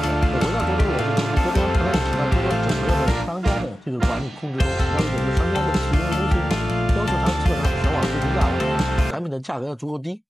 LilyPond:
<<
  \new Staff \with { instrumentName = "Transistor combo organ" } { \time 4/4 \key f \major \tempo 4 = 158 << { r1 | r1 | r1 | r1 |
r2 r8 f''8 a''4 | r1 | } \\ { <f' a' d'' f''>1 | <g' a' c'' f''>1 | <f' bes' d'' f''>8 r8 <f' bes' d'' f''>8 r4 <f' bes' d'' f''>8 r4 | <g' a' c'' f''>2.~ <g' a' c'' f''>8 <f' a' d'' f''>8~ |
<f' a' d'' f''>1 | <g' a' c'' f''>1 | } >> }
  \new Staff \with { instrumentName = "Clean electric guitar" } { \time 4/4 \key f \major <d' a'>8 <a f'>8 <d' a'>4 <d' g'>8 <a f'>4 <c' a'>8 | <c' a'>8 <a f'>8 <c' a'>4 <c' g'>8 <a f'>4 <c' a'>8 | <d' bes'>8 r2. r8 | <f' c''>8 <c' a'>8 <c' g'>4. <c' a'>4 <a f'>8 |
<d' a'>8 <bes g'>8 <a f'>4. <c' a'>4 <a f'>8 | <f' c''>8 <c' a'>8 <c' g'>4. <c' a'>4 <a f'>8 | }
  \new Staff \with { instrumentName = "Overdriven electric guitar" } { \time 4/4 \key f \major <d f a d' f'>8. <a d' f'>8. <f a d' f'>8. <a d' f'>8. <f a d' f'>8 <f a d' f'>8 | <f, c g a c' f'>8. <g a c' f'>8. <g a c' f'>8. <g a c' f'>8. <g a c' f'>8 <g a c' f'>8 | <bes, f bes d' f'>8 r8 <bes d' f'>8 r4 <bes d' f'>8 r4 | r1 |
r1 | <g a c' f'>8. <f, c g a c' f'>8. <g a c' f'>8 <f, c g a c' f'>8. <g a c' f'>8. <f, c g a c' f'>8 | }
  \new Staff \with { instrumentName = "Picked electric bass" } { \clef bass \time 4/4 \key f \major d,4 a,,8 e,8 d,8 a,4 r8 | f,4 c,8 c,8 a,,8 a,,8 c,8 d,8 | bes,,8 r8 bes,,8 r4 bes,,8 r4 | f,,8 f,,8 a,,8 c,8 f,8 d,8 c,8 d,8 |
d,8 r8 a,,8 bes,,8 a,,8 c,8 d,8 e,8 | f,,8 f,,8 a,,8 c,8 f,8 d,8 c,8 c,8 | }
  \new DrumStaff \with { instrumentName = "Drums" } \drummode { \time 4/4 <hhp cymr>8 <bd cymr>8 <cymr sn>8 cymr8 <bd cymr>8 cymr8 <cymr sn>8 <hho bd cymr>8 | <hhp bd cymr>8 <bd cymr>8 <cymr sn>8 cymr8 <bd cymr>8 cymr8 <cymr sn>8 <hho bd cymr>8 | <cymc bd sn>4 <bd sn>4 r8 <cymc bd sn>8 r4 | <cymc bd>8 <bd cymr>8 <cymr sn>8 cymr8 <bd cymr>8 cymr8 <cymr sn>8 <hho bd cymr>8 |
<hhp cymr>8 <bd cymr>8 <cymr sn>8 cymr8 <bd cymr>8 cymr8 <cymr sn>8 <hho bd cymr>8 | <hhp bd cymr>8 <bd cymr>8 <cymr sn>8 cymr8 <bd cymr>8 cymr8 <cymr sn>8 <hho bd cymr>8 | }
>>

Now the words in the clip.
对，我回到多多逻辑中说，多多刚才你提到多多整个的商家的这个管理控制中提到一点，就是商家的提供的东西要求它基本上是全网最低价，或者产品的价格要足够低。